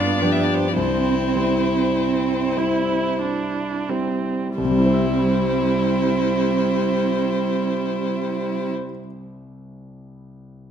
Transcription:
Already playing: grand piano G2, viola B3, cello D4, violin F4 D5
0.21 grand piano F3 D4 B4, violin G4
0.32 violin E5
0.43 violin D5
0.56 violin C5
0.67 violin D5
0.76 grand piano C2, cello C4, viola C4, violin E4 C5
1.35 grand piano G3 E4 C5
1.95 viola C4
2.57 grand piano G3 E4 C5, viola E4
3.22 viola D4
3.89 grand piano G3 E4 C5, viola C4
4.57 grand piano C2, viola G3, cello C4, violin E4 C5
4.65 grand piano C3
4.71 grand piano G3
4.79 grand piano E4
4.86 grand piano C5
4.93 grand piano E5

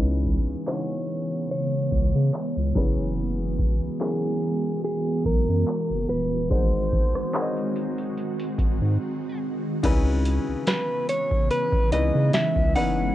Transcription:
Already playing: sub bass C#2, grand piano C#3 C#4 D#4 E4 B4, ambient pad C#3 E3 G#3 B3
0.07 closed hi-hat
0.25 kick, closed hi-hat
0.48 sub bass C#2, closed hi-hat
0.67 grand piano C#3 C#4 D#4 E4 F#4, clean electric guitar C#5, clap, closed hi-hat
0.90 closed hi-hat
1.09 closed hi-hat
1.31 closed hi-hat
1.51 clean electric guitar C#5, closed hi-hat
1.73 closed hi-hat
1.92 sub bass C#2, kick, closed hi-hat
2.15 sub bass C#3
2.33 clap, closed hi-hat
2.56 sub bass C#2, closed hi-hat
2.75 sub bass F#1, ambient pad E3 G#3 B3 F#4, grand piano F#3 C#4 E4 G#4 B4, kick, closed hi-hat
3.17 closed hi-hat
3.40 closed hi-hat
3.59 kick, closed hi-hat
3.81 sub bass B1, closed hi-hat
4.00 grand piano F#3 C#4 E4 G#4 A#4, clean electric guitar G#4, clap, closed hi-hat
4.23 closed hi-hat
4.42 closed hi-hat
4.65 closed hi-hat
4.84 clean electric guitar G#4, closed hi-hat
5.06 closed hi-hat
5.25 sub bass B1, clean electric guitar A#4, kick, closed hi-hat
5.49 sub bass F#2
5.67 clap, closed hi-hat
5.90 sub bass F#1, closed hi-hat
6.09 sub bass D#1, clean electric guitar B4, closed hi-hat
6.50 sub bass G#1, ambient pad D#3 C4 F#4, grand piano G#3 D#4 F#4 A#4 C5, clean electric guitar C5, kick, closed hi-hat
6.74 closed hi-hat
6.92 kick, closed hi-hat
7.15 sub bass G#1, cross-stick, closed hi-hat
7.33 grand piano G#3 D#4 F#4 A#4 C#5, clap, closed hi-hat
7.41 grand piano D#5
7.57 closed hi-hat
7.76 closed hi-hat
7.98 closed hi-hat
8.18 closed hi-hat
8.40 closed hi-hat
8.58 sub bass G#1, kick, closed hi-hat
8.82 sub bass G#2
9.83 sub bass C#2, grand piano C#3 C#4 D#4 E4 B4, ambient pad C#3 E3 G#3 B3, kick, closed hi-hat, crash
10.26 closed hi-hat
10.48 sub bass C#2
10.67 clean electric guitar B4, snare, closed hi-hat
11.09 clean electric guitar C#5, closed hi-hat
11.31 kick
11.51 clean electric guitar B4, closed hi-hat
11.72 kick
11.92 sub bass C#2, grand piano C#3 C#4 D#4 E4 B4, clean electric guitar D#5, closed hi-hat
12.15 sub bass C#3
12.33 clean electric guitar E5, snare, closed hi-hat
12.56 sub bass C#2, kick
12.75 sub bass F#1, grand piano C#3 C#4 D#4 E4 B4, clean electric guitar F#5, open hi-hat

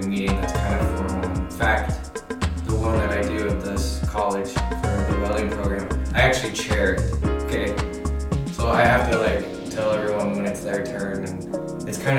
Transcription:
Already playing: grand piano G#3 C#4 D#4 F4 F#4 G#4
0.02 shaker
0.16 high conga, shaker
0.28 log drum bass A#1, grand piano F5 C6, kick, clap, low conga, shaker
0.42 grand piano D#5 G#5, cross-stick, high conga, shaker
0.54 log drum bass C#2, grand piano C5 F5, cross-stick, mid tom, open hi-hat, low conga, shaker
0.70 log drum bass C2, grand piano G#4 C#5, shaker
0.79 log drum bass D#2, grand piano F#3 C#4 D#4 F4, kick, shaker
0.85 grand piano A4
0.91 grand piano A#4
0.97 shaker
1.09 high conga, shaker
1.23 cross-stick, shaker
1.35 kick, low conga, shaker
1.50 high conga, shaker
1.62 log drum bass C#2, cross-stick, high conga, shaker
1.77 shaker
1.89 kick, shaker
2.04 shaker
2.15 cross-stick, shaker
2.30 cross-stick, high conga, shaker
2.42 log drum bass D#2, kick, clap, low conga, shaker
2.56 high conga, shaker
2.69 log drum bass C#2, mid tom, open hi-hat, low conga, shaker
2.84 log drum bass D#2, shaker
2.94 log drum bass D#2, grand piano F#3 C#4 D#4 F4, kick, shaker
2.99 grand piano C5
3.11 shaker
3.23 high conga, shaker
3.38 shaker
3.49 kick, low conga, shaker
3.65 high conga, shaker
3.76 log drum bass C#2, high conga, shaker
3.91 shaker
4.03 kick, shaker
4.18 cross-stick, shaker
4.31 shaker
4.44 high conga, shaker
4.56 log drum bass A#1, grand piano F5 A#5, kick, clap, low conga, shaker
4.71 cross-stick, high conga, shaker
4.83 log drum bass D#2, grand piano C#5 F#5, cross-stick, mid tom, open hi-hat, low conga, shaker
4.98 log drum bass C#2, grand piano A#4 D#5, shaker
5.08 log drum bass C#2, grand piano G#3 C#4 D#4 F4, kick, shaker
5.13 grand piano C5
5.25 shaker
5.37 high conga, shaker
5.52 cross-stick, shaker
5.63 kick, low conga, shaker
5.79 high conga, shaker
5.91 log drum bass C2, cross-stick, high conga, shaker
6.05 shaker
6.17 kick, shaker
6.32 shaker
6.44 cross-stick, shaker
6.59 cross-stick, high conga, shaker
6.71 log drum bass C#2, kick, clap, low conga, shaker
6.85 high conga, shaker
6.97 log drum bass C2, mid tom, open hi-hat, low conga, shaker
7.12 log drum bass C#2, shaker
7.22 log drum bass C#2, grand piano G#3 C#4 D#4 F4, kick, shaker
7.27 grand piano G#4
7.39 shaker
7.52 high conga, shaker
7.67 shaker
7.78 kick, clap, low conga, shaker
7.93 high conga, shaker
8.05 log drum bass C#2, high conga, shaker
8.20 shaker
8.32 log drum bass C#3, kick, snare, shaker
8.46 snare, shaker
8.59 log drum bass C#2, shaker
8.73 snare, high conga, shaker
8.85 log drum bass C2, grand piano F5 C6, kick, snare, low conga, shaker
8.99 log drum bass C#2, grand piano D#5 G#5, high conga, shaker
9.12 synth pluck A#4, grand piano C5 F5, snare, open hi-hat, low conga, shaker
9.27 log drum bass C#2, grand piano G#4 C#5, snare, shaker
9.36 analog synth pad D#3 F#3 A#3 C#4 F4, grand piano F#3 C#4 D#4 F4, downlifter, shaker
9.42 grand piano A#4
9.54 shaker
9.66 high conga, shaker
9.81 shaker
9.92 low conga, shaker
10.07 high conga, shaker
10.19 synth pluck C#5, high conga, shaker
10.34 shaker
10.47 synth pluck D#5, shaker
10.61 shaker
10.73 synth pluck D#5, shaker
10.87 high conga, shaker
10.99 low conga, shaker
11.14 high conga, shaker
11.27 shaker
11.41 shaker
11.51 grand piano F#3 C#4 D#4 F4, analog synth pad D#4, synth pluck C#5, shaker
11.56 grand piano A#4
11.68 shaker
11.80 high conga, shaker
11.95 shaker
12.06 low conga, shaker

